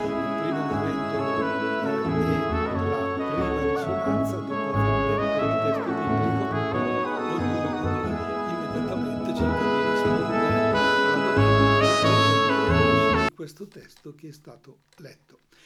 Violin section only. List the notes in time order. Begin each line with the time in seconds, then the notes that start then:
Already playing: G#5
0.03 C#5 E6
1.40 E5
2.71 A4 F#5 C#6
4.05 G#4 E5
5.40 A4 C#6
6.73 B4 F#5 D#6
8.03 B4 G#5 E6
9.36 B4 G#5 E6
10.71 C#5 E6
12.04 A5 E6